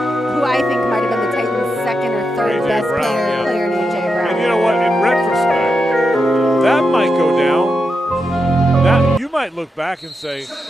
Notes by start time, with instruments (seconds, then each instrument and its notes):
Already playing: bassoon B2, french horn section B3 D#4, clarinet B4, cor anglais F#5, flute D#6
0.49 french horn section C#4 F4, clarinet D#5, cor anglais F5, flute C#6
0.91 clarinet C#5
1.12 bassoon A#2, french horn section C#4 F#4, clarinet A#4, cor anglais F#5
1.33 clarinet C#5
1.44 french horn section B3
1.54 clarinet B4
1.74 bassoon C#3, french horn section A#3 F#4, clarinet C#5, flute A#5
2.37 french horn section G#3 F4, clarinet A#4, cor anglais D#5, flute G#5
2.59 clarinet B4, cor anglais C#5
2.80 clarinet A#4, cor anglais D#5
3.02 bassoon F3, french horn section G#3 F4, clarinet C5, cor anglais F5, flute G#5, triangle
3.44 clarinet D#5
3.66 clarinet F5
4.07 clarinet D#5
4.28 french horn section A#3 G4, clarinet C#5, cor anglais G5, flute A#5
4.69 clarinet F5
4.90 clarinet G5
5.11 clarinet D#5
5.31 clarinet F5
5.51 bassoon E3, clarinet C#5
5.92 clarinet A#4
6.14 bassoon C3, french horn section C4 E4, clarinet G#4, cor anglais E5, flute C6
6.57 clarinet G4
6.78 bassoon F3, clarinet F4, french horn section G#4, cor anglais G#5
7.45 flute C6
7.67 flute C#6
7.90 flute D#6
8.10 double bass section F1, cello section F2, viola section C4, violin section F4 G#4, cor anglais C5
8.31 cor anglais F5
8.74 cor anglais C#5